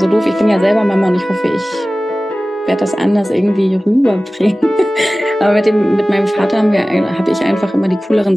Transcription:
Already playing: C#4 E4 A4
0.00 E4 B4
0.34 C#4 E4 B4
0.56 C#4 E4 A4 B4
0.92 C#4 E4 B4
1.13 C#4 E4 A4 B4
1.71 C#4 E4 A4 B4
2.08 C#4 E4 B4
2.30 D#4 F#4 G#4 B4
2.34 G#4
2.66 D#4 F#4 B4
2.87 D#4 F#4 G#4 B4
3.24 D#4 F#4 B4
3.45 D#4 F#4 G#4 B4
4.04 D#4 F#4 G#4 B4
4.41 D#4 F#4 B4
4.62 D4 F#4 A4 D5
4.99 D4 F#4 D5
5.20 D4 F#4 A4 D5
5.57 D4 F#4 G#4 D5
5.79 D4 F#4 D5
6.36 D4 F#4 A4 D5
6.72 D4 F#4 D5
6.93 E4 G#4 A4 C#5
7.30 E4 G#4 A4
7.52 E4 G#4 A4 C#5
7.88 E4 G#4 A4
8.10 E4 G#4 A4 C#5

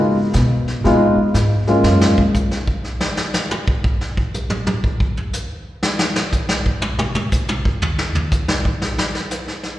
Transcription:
Already playing: C#3 G#3 B3 D#4 F4
0.33 B2, kick, snare, hi-hat pedal
0.68 snare
0.84 A#2 G#3 B3 D#4 F4, brush sweep, kick, snare
1.16 muted upright bass stroke
1.34 G#2, kick, snare, hi-hat pedal
1.67 G#3 A#3 C#4 F4, snare
1.84 F#2, snare
2.01 snare
2.18 kick
2.34 kick, hi-hat pedal
2.51 snare
2.67 kick
2.84 snare
3.01 snare
3.17 snare
3.33 snare, hi-hat pedal
3.51 high tom
3.68 kick
3.84 kick
4.01 snare
4.17 kick
4.34 hi-hat pedal, mid tom
4.50 mid tom
4.67 mid tom
4.84 kick
5.00 kick
5.17 floor tom
5.33 floor tom, hi-hat pedal
5.83 snare
5.99 snare
6.16 snare
6.32 kick, hi-hat pedal
6.49 snare
6.66 kick
6.82 high tom
6.99 high tom
7.15 high tom
7.32 kick, hi-hat pedal
7.49 high tom
7.65 kick
7.82 floor tom
7.99 snare
8.15 floor tom
8.31 kick, hi-hat pedal
8.48 snare
8.65 kick
8.82 snare
8.98 snare
9.15 snare
9.31 snare, hi-hat pedal
9.48 snare
9.63 snare

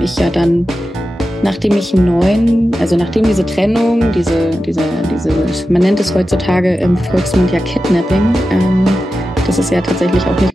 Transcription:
Already playing: B1 B2
0.17 C#2 A2 C#4 E4 A4 C#5, kick, snare, closed hi-hat, muted conga
0.43 closed hi-hat, high conga
0.56 B1
0.68 F#2 C#4 E4 A4 B4, snare, closed hi-hat, muted conga, high conga
0.82 muted conga
0.94 A#1 E2, closed hi-hat, low conga
1.19 A1 A2 C#4 E4 A4 C#5, kick, snare, closed hi-hat, muted conga, low conga
1.32 muted conga
1.45 closed hi-hat
1.58 A1
1.70 C#4 E4 A4 C#5, snare, closed hi-hat
1.84 muted fingered electric bass stroke
1.96 B1 B2, kick, closed hi-hat, high conga, low conga
2.22 C#2 A2 C#4 E4 A4 C#5, kick, snare, closed hi-hat, muted conga
2.35 closed hi-hat, muted conga
2.46 closed hi-hat, high conga
2.60 D2
2.73 E2 F#2 C#4 E4 A4 C#5, snare, closed hi-hat, high conga
2.99 D#2 E2, closed hi-hat, low conga
3.24 D2 D4 F#4 A4 D5, kick, snare, closed hi-hat, low conga
3.50 closed hi-hat
3.63 D2
3.75 D4 F#4 A4 D5, snare, closed hi-hat, muted conga
3.88 muted fingered electric bass stroke
4.01 E2 B2, kick, closed hi-hat, high conga, low conga
4.26 F#2 A2 D4 F#4 A4 D5, kick, snare, closed hi-hat
4.40 closed hi-hat
4.52 closed hi-hat, high conga
4.66 E2
4.77 F#2 D4 F#4 A4 D5, snare, closed hi-hat, muted conga, high conga
4.91 closed hi-hat
5.03 D#2 E2, closed hi-hat, low conga
5.29 D2 D4 F#4 A4 C#5, kick, snare, low conga
5.36 D5
5.41 muted conga
5.47 snare
5.68 D2, high conga
5.80 D4 F#4 A4 C#5, snare, muted conga
5.86 D5
5.93 muted fingered electric bass stroke, muted conga
5.98 snare
6.06 E2 F#2, high conga, low conga
6.31 E2 F#2 D4 F#4 A4 D5, kick, mid tom, muted conga
6.49 mid tom
6.56 high conga
6.70 G2
6.82 C#2 D2, floor tom, muted conga, high conga
6.95 A4 F#5, muted conga
7.00 floor tom
7.07 C2 F#2 E5, low conga
7.17 F#4 D5, snare
7.32 B1 B2 F#3 B3 C#4 D4 F#4 A4 B4 D5 B5, kick, snare, closed hi-hat, muted conga, low conga
7.39 D4
7.45 muted conga
7.59 closed hi-hat
7.72 high conga
7.84 D4 F#4 A4 B4, snare, closed hi-hat
8.09 D2 B2, kick, closed hi-hat, high conga, low conga
8.23 F#2
8.34 A2 D4 F#4 A4 B4, kick, snare, closed hi-hat
8.60 B1, closed hi-hat, high conga
8.86 F#2 C#4 F#4 A4 B4, snare, closed hi-hat, high conga
8.93 D4
8.99 muted conga
9.11 A#1 E2, snare, closed hi-hat, low conga
9.36 A1 A2 E3 A3 C#4 E4 G4 A4 C#5 A5, kick, snare, closed hi-hat, muted conga, low conga
9.49 muted conga
9.62 closed hi-hat
9.76 high conga
9.87 C#4 E4 G4 A4, snare, closed hi-hat, muted conga
10.02 muted conga
10.13 A1 B2, kick, closed hi-hat, high conga, low conga
10.26 B1
10.38 A2 C#4 E4 G4 G#4, kick, snare, closed hi-hat
10.45 A4

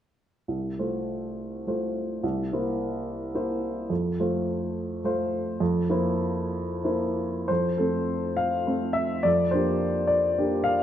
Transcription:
0.48 C2
0.79 A3 F4 C5
1.67 A3 F4 C5
2.23 C2
2.53 A#3 E4 C5
3.35 A#3 E4 C5
3.90 F2
4.20 A3 F4 C5
5.04 A3 F4 C5
5.60 F2
5.90 A#3 E4 C5
6.84 A#3 E4 C5
7.48 F2 C5
7.78 A3 C4 A4
8.37 F5
8.67 A3 C4 A4
8.93 E5
9.23 F2 D5
9.51 A#3 D4 G4 C5
10.07 D5
10.38 A#3 D4 G4
10.64 F5

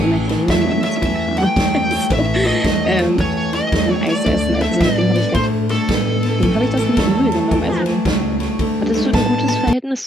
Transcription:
Already playing: A1 A2 E3
0.28 A2 E3, snare, ride
0.48 E2 A2 F#3 E5, kick, snare, ride
0.82 A2 F#3 E5, snare, ride
1.01 E2 A2 E3, kick, ride
1.36 A2 E3 G5, snare, ride
1.56 E2 A2 F#3, kick, snare, ride
1.90 A2 F#3, snare, ride
2.10 A1 A2 E3 E5, kick, ride
2.44 A2 E3 D#5, snare, ride
2.64 E2 A2 F#3, kick, snare, ride
2.99 A2 F#3, snare, ride
3.18 E2 A2 E3 C#5, kick, ride
3.53 A2 E3 D#5, snare, ride
3.72 E2 A2 F#3, kick, snare, ride
4.06 A2 F#3 D5, snare, ride
4.26 D2 D3 A3, kick, ride
4.61 D3 A3 E5, snare, ride
4.81 A2 D3 B3 D5, kick, snare, ride
5.16 D3 B3, snare, ride
5.34 A2 D3 A3 C5, kick, ride
5.69 D3 A3 A4, snare, ride
5.89 A2 D3 B3, kick, snare, ride
6.23 D3 B3, snare, ride
6.43 A1 A2 E3, kick, ride
6.77 A2 E3, snare, ride
6.97 E2 A2 F#3, kick, snare, ride
7.32 A2 F#3, snare, ride
7.51 E2 A2 E3, kick, ride
7.86 A2 E3, snare, ride
8.05 C#2 A2 F#3, kick, snare, ride
8.40 A2 F#3, snare, ride
8.59 D2 D3 A3, kick, ride
8.94 D3 A3, snare, ride
9.13 A2 D3 B3 A5, kick, snare, ride
9.48 D3 B3 A5, snare, ride
9.67 A2 D3 A3, kick, ride

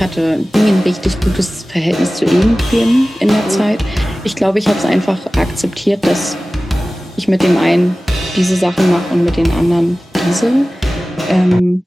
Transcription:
0.53 snare, open hi-hat
1.05 kick
1.22 kick, open hi-hat
1.92 snare
2.26 snare
2.42 kick
2.59 kick, open hi-hat, crash
3.28 snare, open hi-hat
3.80 kick
3.97 kick, open hi-hat
4.65 snare, open hi-hat
5.34 kick, open hi-hat
6.02 snare, open hi-hat
6.54 kick
6.71 kick, open hi-hat
7.39 snare, open hi-hat
8.08 kick, crash
8.77 snare, open hi-hat
9.28 kick
9.45 kick, open hi-hat
10.14 snare, open hi-hat
10.82 kick, snare
11.18 snare
11.51 high tom

